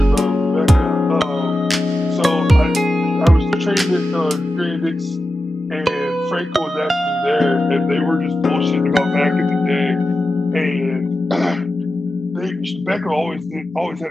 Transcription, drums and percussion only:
0, 0, Header, 1, 2, 480
1, 0, Start_track
1, 0, Key_signature, 6, "major"
1, 0, Tempo, 1034483
1, 316, Time_signature, 4, 2, 24, 8
1, 6518, End_track
2, 0, Start_track
2, 0, Title_t, "Drums"
2, 81, Note_on_c, 9, 42, 69
2, 128, Note_off_c, 9, 42, 0
2, 317, Note_on_c, 9, 36, 123
2, 319, Note_on_c, 9, 42, 83
2, 363, Note_off_c, 9, 36, 0
2, 365, Note_off_c, 9, 42, 0
2, 798, Note_on_c, 9, 39, 110
2, 845, Note_off_c, 9, 39, 0
2, 1039, Note_on_c, 9, 42, 57
2, 1085, Note_off_c, 9, 42, 0
2, 1158, Note_on_c, 9, 36, 88
2, 1205, Note_off_c, 9, 36, 0
2, 1275, Note_on_c, 9, 42, 78
2, 1322, Note_off_c, 9, 42, 0
2, 1516, Note_on_c, 9, 36, 83
2, 1562, Note_off_c, 9, 36, 0
2, 1637, Note_on_c, 9, 37, 97
2, 1684, Note_off_c, 9, 37, 0
2, 1756, Note_on_c, 9, 39, 126
2, 1760, Note_on_c, 9, 42, 73
2, 1802, Note_off_c, 9, 39, 0
2, 1806, Note_off_c, 9, 42, 0
2, 2000, Note_on_c, 9, 42, 68
2, 2046, Note_off_c, 9, 42, 0
2, 6518, End_track
0, 0, End_of_file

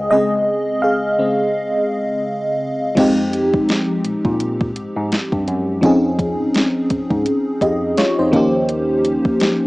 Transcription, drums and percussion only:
0, 0, Header, 1, 2, 480
1, 0, Start_track
1, 0, Key_signature, -4, "minor"
1, 0, Tempo, 714286
1, 77, Time_signature, 4, 2, 24, 8
1, 6497, End_track
2, 0, Start_track
2, 0, Title_t, "Drums"
2, 1996, Note_on_c, 9, 36, 109
2, 1996, Note_on_c, 9, 49, 98
2, 1997, Note_on_c, 9, 42, 66
2, 2063, Note_off_c, 9, 49, 0
2, 2064, Note_off_c, 9, 36, 0
2, 2064, Note_off_c, 9, 42, 0
2, 2240, Note_on_c, 9, 42, 68
2, 2307, Note_off_c, 9, 42, 0
2, 2377, Note_on_c, 9, 36, 110
2, 2444, Note_off_c, 9, 36, 0
2, 2478, Note_on_c, 9, 42, 65
2, 2486, Note_on_c, 9, 38, 118
2, 2545, Note_off_c, 9, 42, 0
2, 2553, Note_off_c, 9, 38, 0
2, 2718, Note_on_c, 9, 42, 69
2, 2785, Note_off_c, 9, 42, 0
2, 2854, Note_on_c, 9, 36, 100
2, 2922, Note_off_c, 9, 36, 0
2, 2957, Note_on_c, 9, 42, 79
2, 3024, Note_off_c, 9, 42, 0
2, 3096, Note_on_c, 9, 36, 108
2, 3163, Note_off_c, 9, 36, 0
2, 3198, Note_on_c, 9, 42, 71
2, 3266, Note_off_c, 9, 42, 0
2, 3440, Note_on_c, 9, 42, 74
2, 3444, Note_on_c, 9, 38, 108
2, 3507, Note_off_c, 9, 42, 0
2, 3512, Note_off_c, 9, 38, 0
2, 3576, Note_on_c, 9, 36, 92
2, 3643, Note_off_c, 9, 36, 0
2, 3680, Note_on_c, 9, 42, 56
2, 3747, Note_off_c, 9, 42, 0
2, 3917, Note_on_c, 9, 36, 106
2, 3918, Note_on_c, 9, 42, 66
2, 3985, Note_off_c, 9, 36, 0
2, 3985, Note_off_c, 9, 42, 0
2, 4159, Note_on_c, 9, 36, 104
2, 4161, Note_on_c, 9, 42, 74
2, 4226, Note_off_c, 9, 36, 0
2, 4228, Note_off_c, 9, 42, 0
2, 4398, Note_on_c, 9, 42, 70
2, 4407, Note_on_c, 9, 38, 123
2, 4466, Note_off_c, 9, 42, 0
2, 4474, Note_off_c, 9, 38, 0
2, 4637, Note_on_c, 9, 42, 67
2, 4639, Note_on_c, 9, 36, 93
2, 4705, Note_off_c, 9, 42, 0
2, 4706, Note_off_c, 9, 36, 0
2, 4775, Note_on_c, 9, 36, 100
2, 4842, Note_off_c, 9, 36, 0
2, 4877, Note_on_c, 9, 42, 80
2, 4945, Note_off_c, 9, 42, 0
2, 5116, Note_on_c, 9, 36, 92
2, 5120, Note_on_c, 9, 42, 69
2, 5183, Note_off_c, 9, 36, 0
2, 5187, Note_off_c, 9, 42, 0
2, 5359, Note_on_c, 9, 42, 65
2, 5364, Note_on_c, 9, 38, 107
2, 5426, Note_off_c, 9, 42, 0
2, 5431, Note_off_c, 9, 38, 0
2, 5597, Note_on_c, 9, 36, 103
2, 5599, Note_on_c, 9, 42, 59
2, 5665, Note_off_c, 9, 36, 0
2, 5666, Note_off_c, 9, 42, 0
2, 5838, Note_on_c, 9, 42, 66
2, 5905, Note_off_c, 9, 42, 0
2, 6080, Note_on_c, 9, 42, 71
2, 6147, Note_off_c, 9, 42, 0
2, 6217, Note_on_c, 9, 36, 104
2, 6284, Note_off_c, 9, 36, 0
2, 6319, Note_on_c, 9, 42, 72
2, 6327, Note_on_c, 9, 38, 126
2, 6386, Note_off_c, 9, 42, 0
2, 6394, Note_off_c, 9, 38, 0
2, 6497, End_track
0, 0, End_of_file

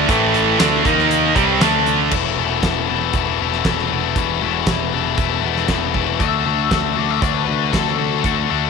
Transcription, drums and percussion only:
0, 0, Header, 1, 2, 480
1, 0, Start_track
1, 0, Tempo, 510638
1, 76, Time_signature, 4, 2, 24, 8
1, 8171, End_track
2, 0, Start_track
2, 0, Title_t, "Drums"
2, 83, Note_on_c, 9, 36, 109
2, 84, Note_on_c, 9, 42, 92
2, 177, Note_off_c, 9, 36, 0
2, 178, Note_off_c, 9, 42, 0
2, 322, Note_on_c, 9, 42, 70
2, 416, Note_off_c, 9, 42, 0
2, 560, Note_on_c, 9, 42, 113
2, 562, Note_on_c, 9, 54, 90
2, 564, Note_on_c, 9, 38, 127
2, 654, Note_off_c, 9, 42, 0
2, 656, Note_off_c, 9, 54, 0
2, 658, Note_off_c, 9, 38, 0
2, 802, Note_on_c, 9, 36, 113
2, 808, Note_on_c, 9, 42, 75
2, 896, Note_off_c, 9, 36, 0
2, 902, Note_off_c, 9, 42, 0
2, 930, Note_on_c, 9, 38, 33
2, 1024, Note_off_c, 9, 38, 0
2, 1041, Note_on_c, 9, 42, 97
2, 1135, Note_off_c, 9, 42, 0
2, 1278, Note_on_c, 9, 36, 100
2, 1283, Note_on_c, 9, 42, 73
2, 1372, Note_off_c, 9, 36, 0
2, 1377, Note_off_c, 9, 42, 0
2, 1514, Note_on_c, 9, 42, 84
2, 1518, Note_on_c, 9, 38, 111
2, 1518, Note_on_c, 9, 54, 90
2, 1608, Note_off_c, 9, 42, 0
2, 1612, Note_off_c, 9, 38, 0
2, 1612, Note_off_c, 9, 54, 0
2, 1752, Note_on_c, 9, 42, 69
2, 1846, Note_off_c, 9, 42, 0
2, 1986, Note_on_c, 9, 49, 88
2, 1991, Note_on_c, 9, 36, 91
2, 2080, Note_off_c, 9, 49, 0
2, 2085, Note_off_c, 9, 36, 0
2, 2469, Note_on_c, 9, 42, 61
2, 2470, Note_on_c, 9, 36, 77
2, 2473, Note_on_c, 9, 38, 107
2, 2563, Note_off_c, 9, 42, 0
2, 2564, Note_off_c, 9, 36, 0
2, 2567, Note_off_c, 9, 38, 0
2, 2945, Note_on_c, 9, 42, 61
2, 2947, Note_on_c, 9, 36, 103
2, 3039, Note_off_c, 9, 42, 0
2, 3041, Note_off_c, 9, 36, 0
2, 3315, Note_on_c, 9, 38, 31
2, 3409, Note_off_c, 9, 38, 0
2, 3427, Note_on_c, 9, 42, 60
2, 3430, Note_on_c, 9, 36, 79
2, 3431, Note_on_c, 9, 38, 102
2, 3521, Note_off_c, 9, 42, 0
2, 3524, Note_off_c, 9, 36, 0
2, 3525, Note_off_c, 9, 38, 0
2, 3557, Note_on_c, 9, 38, 30
2, 3651, Note_off_c, 9, 38, 0
2, 3908, Note_on_c, 9, 42, 56
2, 3909, Note_on_c, 9, 36, 101
2, 4002, Note_off_c, 9, 42, 0
2, 4003, Note_off_c, 9, 36, 0
2, 4385, Note_on_c, 9, 42, 58
2, 4387, Note_on_c, 9, 36, 76
2, 4389, Note_on_c, 9, 38, 114
2, 4479, Note_off_c, 9, 42, 0
2, 4481, Note_off_c, 9, 36, 0
2, 4483, Note_off_c, 9, 38, 0
2, 4865, Note_on_c, 9, 42, 60
2, 4868, Note_on_c, 9, 36, 111
2, 4959, Note_off_c, 9, 42, 0
2, 4962, Note_off_c, 9, 36, 0
2, 5233, Note_on_c, 9, 38, 32
2, 5327, Note_off_c, 9, 38, 0
2, 5341, Note_on_c, 9, 42, 53
2, 5345, Note_on_c, 9, 36, 76
2, 5345, Note_on_c, 9, 38, 93
2, 5435, Note_off_c, 9, 42, 0
2, 5439, Note_off_c, 9, 36, 0
2, 5439, Note_off_c, 9, 38, 0
2, 5587, Note_on_c, 9, 36, 81
2, 5681, Note_off_c, 9, 36, 0
2, 5828, Note_on_c, 9, 36, 95
2, 5831, Note_on_c, 9, 42, 50
2, 5922, Note_off_c, 9, 36, 0
2, 5925, Note_off_c, 9, 42, 0
2, 6308, Note_on_c, 9, 36, 80
2, 6308, Note_on_c, 9, 42, 57
2, 6312, Note_on_c, 9, 38, 105
2, 6402, Note_off_c, 9, 36, 0
2, 6402, Note_off_c, 9, 42, 0
2, 6406, Note_off_c, 9, 38, 0
2, 6788, Note_on_c, 9, 36, 117
2, 6798, Note_on_c, 9, 42, 54
2, 6882, Note_off_c, 9, 36, 0
2, 6892, Note_off_c, 9, 42, 0
2, 7268, Note_on_c, 9, 36, 80
2, 7272, Note_on_c, 9, 42, 60
2, 7276, Note_on_c, 9, 38, 99
2, 7362, Note_off_c, 9, 36, 0
2, 7366, Note_off_c, 9, 42, 0
2, 7370, Note_off_c, 9, 38, 0
2, 7395, Note_on_c, 9, 38, 32
2, 7489, Note_off_c, 9, 38, 0
2, 7747, Note_on_c, 9, 36, 97
2, 7747, Note_on_c, 9, 42, 52
2, 7841, Note_off_c, 9, 36, 0
2, 7841, Note_off_c, 9, 42, 0
2, 8171, End_track
0, 0, End_of_file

